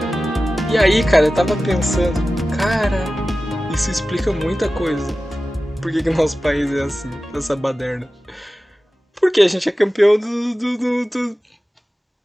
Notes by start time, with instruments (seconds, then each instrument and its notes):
Already playing: string machine D#3 A#3 F4, clean electric guitar G#4
0.01 synth pluck F3 A#3 D#4 F4, synth arpeggio sound A#3, closed hi-hat
0.13 analog synth bass D#2, synth arpeggio sound D#4, clean electric guitar G4, closed hi-hat
0.24 closed hi-hat
0.35 analog synth bass D#3, synth arpeggio sound D#3, synth pluck F3 A#3 D#4 F4, kick, closed hi-hat
0.47 synth arpeggio sound F3, closed hi-hat
0.58 analog synth bass D#2, synth arpeggio sound A#3, clean electric guitar F4, snare, closed hi-hat
0.69 synth arpeggio sound D#4, closed hi-hat
0.80 analog synth bass C2, string machine C3 A#3 D#4, synth pluck G3 C4 D#4 G4, synth arpeggio sound D#4, clean electric guitar D#4, kick, closed hi-hat
0.92 synth arpeggio sound D#3, closed hi-hat
1.03 synth arpeggio sound D#3, kick, closed hi-hat
1.14 synth arpeggio sound G3, closed hi-hat
1.26 closed hi-hat
1.37 analog synth bass C2, synth pluck G3 C4 D#4 G4, synth arpeggio sound C4, closed hi-hat
1.48 snare, closed hi-hat
1.59 synth arpeggio sound D#3, closed hi-hat
1.70 analog synth bass C2, synth pluck G3 C4 D#4 G4, closed hi-hat
1.82 synth pluck G3 C4 D#4 F4, synth arpeggio sound A#3, closed hi-hat
1.93 analog synth bass D#2, string machine D#3 F4, synth pluck F3 A#3 D#4 F4, synth arpeggio sound D#4, kick, closed hi-hat
2.05 closed hi-hat
2.16 synth arpeggio sound D#3, analog synth bass D#3, synth pluck F3 A#3 D#4 F4, kick, closed hi-hat
2.27 synth arpeggio sound F3, closed hi-hat
2.38 analog synth bass D#2, synth arpeggio sound A#3, clap, closed hi-hat
2.49 synth arpeggio sound D#4, closed hi-hat
2.61 analog synth bass G1, synth arpeggio sound D#5, clap, open hi-hat
2.72 synth arpeggio sound D#3, clap, closed hi-hat
2.83 analog synth bass G#1, string machine C3 G#3 D#4, synth pluck G#3 C4 D#4 G#4, clean electric guitar G#4, kick, closed hi-hat
3.06 synth pluck G#3 C4 D#4 G#4, closed hi-hat
3.17 analog synth bass G#1, synth pluck G#3 C4 D#4 G#4
3.28 clean electric guitar G#4, kick, snare, closed hi-hat
3.51 analog synth bass G#1, synth pluck G#3 C4 D#4 G#4, closed hi-hat
3.74 analog synth bass G#1, clean electric guitar C5, kick, closed hi-hat
3.96 analog synth bass G#2, closed hi-hat
4.19 analog synth bass G#1, kick, snare, closed hi-hat
4.30 synth pluck G#3 C4 D#4 G#4
4.41 analog synth bass C2, clean electric guitar C5, closed hi-hat
4.64 analog synth bass C#2, string machine C#3 C#4 F4, synth pluck G#3 C#4 F4 G#4, clean electric guitar C#5, kick, closed hi-hat
4.86 synth pluck G#3 C#4 F4 G#4, closed hi-hat
4.98 analog synth bass C#2, synth pluck G#3 C#4 F4 G#4
5.09 clean electric guitar C5, kick, snare, closed hi-hat
5.31 analog synth bass C#2, synth pluck G#3 C#4 F4 G#4, closed hi-hat
5.54 analog synth bass C#2, kick, closed hi-hat
5.77 analog synth bass C#3, closed hi-hat
5.99 analog synth bass C#2, kick, snare, closed hi-hat
6.11 synth pluck G#3 C#4 F4 G#4
6.22 analog synth bass C#2, closed hi-hat
6.44 analog synth bass D#2, string machine D#3 A#3, synth pluck A#3 D#4 F4 A#4, clean electric guitar A#4, kick, closed hi-hat
6.67 synth pluck A#3 D#4 F4 A#4, closed hi-hat
6.78 analog synth bass D#2, synth pluck A#3 D#4 F4 A#4
6.89 clean electric guitar A#4, kick, snare, closed hi-hat
7.12 analog synth bass D#2, synth pluck A#3 D#4 F4 A#4, closed hi-hat
7.23 clean electric guitar C#5
7.35 analog synth bass D#2, clean electric guitar D#5, kick, closed hi-hat
7.57 analog synth bass D#3, closed hi-hat
7.68 clean electric guitar F5
7.80 analog synth bass D#2, kick, snare, closed hi-hat
7.91 synth pluck A#3 D#4 F4 A#4
8.02 analog synth bass C2, string machine C3 D#4, synth pluck C4 D#4 G4 C5, clean electric guitar F5, closed hi-hat
8.25 clean electric guitar D#5, kick, closed hi-hat
8.47 synth pluck C4 D#4 G4 C5, closed hi-hat
8.59 analog synth bass C2, synth pluck C4 D#4 G4 C5
8.70 kick, closed hi-hat
8.92 analog synth bass C2, synth pluck C4 D#4 G4 C5, closed hi-hat
9.15 analog synth bass C2, kick, closed hi-hat
9.38 analog synth bass C3, closed hi-hat
9.60 analog synth bass C2, kick, snare, closed hi-hat
9.71 synth pluck C4 D#4 G4 C5
9.82 analog synth bass A#1, snare, closed hi-hat
9.94 snare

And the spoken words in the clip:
E aí, cara, eu tava pensando, cara, isso explica muita coisa. Por que, que nosso país é assim, essa baderna? Porque a gente é campeão do, do, do, do...